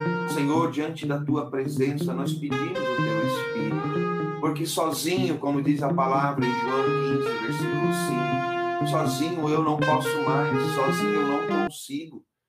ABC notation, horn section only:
X:1
M:4/4
L:1/16
Q:"Swing 16ths" 1/4=124
K:Cm
V:1 name="Horn section"
B4 z12 | z4 A2 c4- c B3 A2- | A4 z12 | z4 B2 A4- A B3 F2- |
F12- F2 z2 | c2 B4 A8 F2 |]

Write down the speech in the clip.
Senhor, diante da tua presença, nós pedimos o teu espírito, porque sozinho, como diz a palavra em João 15, versículo 5, sozinho eu não posso mais, sozinho eu não consigo.